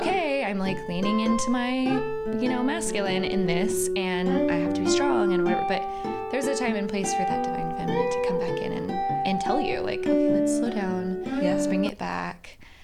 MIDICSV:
0, 0, Header, 1, 2, 480
1, 0, Start_track
1, 0, Tempo, 601202
1, 59, Time_signature, 4, 2, 24, 8
1, 9493, End_track
2, 0, Start_track
2, 0, Title_t, "Steel-string acoustic guitar"
2, 0, Program_c, 0, 25
2, 45, Note_on_c, 0, 68, 101
2, 71, Note_on_c, 0, 38, 65
2, 507, Note_off_c, 0, 38, 0
2, 521, Note_off_c, 0, 68, 0
2, 525, Note_on_c, 0, 69, 89
2, 545, Note_on_c, 0, 50, 54
2, 816, Note_off_c, 0, 69, 0
2, 819, Note_on_c, 0, 72, 103
2, 983, Note_off_c, 0, 50, 0
2, 995, Note_off_c, 0, 72, 0
2, 1004, Note_on_c, 0, 72, 98
2, 1024, Note_on_c, 0, 45, 57
2, 1463, Note_off_c, 0, 45, 0
2, 1479, Note_off_c, 0, 72, 0
2, 1483, Note_on_c, 0, 69, 93
2, 1507, Note_on_c, 0, 50, 62
2, 1800, Note_on_c, 0, 57, 45
2, 1944, Note_off_c, 0, 50, 0
2, 1953, Note_off_c, 0, 69, 0
2, 1963, Note_on_c, 0, 69, 95
2, 1975, Note_on_c, 0, 38, 69
2, 2283, Note_on_c, 0, 54, 44
2, 2418, Note_off_c, 0, 38, 0
2, 2436, Note_off_c, 0, 57, 0
2, 2440, Note_on_c, 0, 66, 80
2, 2459, Note_on_c, 0, 50, 59
2, 2751, Note_off_c, 0, 54, 0
2, 2761, Note_on_c, 0, 54, 45
2, 2899, Note_off_c, 0, 50, 0
2, 2928, Note_off_c, 0, 69, 0
2, 2938, Note_on_c, 0, 45, 56
2, 3379, Note_off_c, 0, 45, 0
2, 3401, Note_on_c, 0, 62, 80
2, 3414, Note_on_c, 0, 42, 57
2, 3706, Note_off_c, 0, 42, 0
2, 3709, Note_on_c, 0, 43, 58
2, 3871, Note_off_c, 0, 66, 0
2, 3875, Note_on_c, 0, 65, 89
2, 3887, Note_off_c, 0, 62, 0
2, 3892, Note_off_c, 0, 43, 0
2, 3893, Note_on_c, 0, 45, 65
2, 3898, Note_off_c, 0, 54, 0
2, 4337, Note_off_c, 0, 45, 0
2, 4355, Note_off_c, 0, 65, 0
2, 4358, Note_on_c, 0, 67, 79
2, 4372, Note_on_c, 0, 57, 56
2, 4817, Note_off_c, 0, 57, 0
2, 4825, Note_on_c, 0, 69, 90
2, 4843, Note_on_c, 0, 45, 60
2, 5127, Note_off_c, 0, 69, 0
2, 5136, Note_on_c, 0, 69, 88
2, 5293, Note_off_c, 0, 45, 0
2, 5327, Note_off_c, 0, 67, 0
2, 5331, Note_on_c, 0, 57, 60
2, 5618, Note_on_c, 0, 67, 95
2, 5777, Note_off_c, 0, 57, 0
2, 5807, Note_off_c, 0, 69, 0
2, 5816, Note_on_c, 0, 43, 65
2, 5825, Note_on_c, 0, 59, 40
2, 6260, Note_off_c, 0, 43, 0
2, 6289, Note_on_c, 0, 71, 85
2, 6296, Note_on_c, 0, 50, 53
2, 6664, Note_off_c, 0, 71, 0
2, 6664, Note_on_c, 0, 69, 85
2, 6740, Note_off_c, 0, 50, 0
2, 6767, Note_off_c, 0, 69, 0
2, 6768, Note_off_c, 0, 67, 0
2, 6770, Note_on_c, 0, 69, 90
2, 6779, Note_on_c, 0, 50, 61
2, 7093, Note_off_c, 0, 69, 0
2, 7096, Note_on_c, 0, 67, 85
2, 7222, Note_off_c, 0, 50, 0
2, 7259, Note_on_c, 0, 50, 68
2, 7552, Note_on_c, 0, 66, 85
2, 7702, Note_off_c, 0, 50, 0
2, 7721, Note_off_c, 0, 59, 0
2, 7737, Note_off_c, 0, 67, 0
2, 7741, Note_on_c, 0, 38, 68
2, 8030, Note_on_c, 0, 62, 86
2, 8183, Note_off_c, 0, 38, 0
2, 8212, Note_on_c, 0, 50, 60
2, 8216, Note_off_c, 0, 66, 0
2, 8223, Note_on_c, 0, 57, 47
2, 8506, Note_off_c, 0, 62, 0
2, 8509, Note_on_c, 0, 66, 88
2, 8659, Note_off_c, 0, 50, 0
2, 8691, Note_on_c, 0, 45, 61
2, 8985, Note_off_c, 0, 66, 0
2, 8988, Note_on_c, 0, 62, 88
2, 9139, Note_off_c, 0, 45, 0
2, 9175, Note_on_c, 0, 50, 61
2, 9462, Note_off_c, 0, 57, 0
2, 9465, Note_on_c, 0, 61, 73
2, 9493, Note_off_c, 0, 50, 0
2, 9493, Note_off_c, 0, 61, 0
2, 9493, Note_off_c, 0, 62, 0
2, 9493, End_track
0, 0, End_of_file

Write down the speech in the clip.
okay, I'm like leaning into my, you know, masculine in this and I have to be strong and whatever. But there's a time and place for that divine feminine to come back in and, and tell you, like, okay, let's slow down. Yeah. Let's bring it back.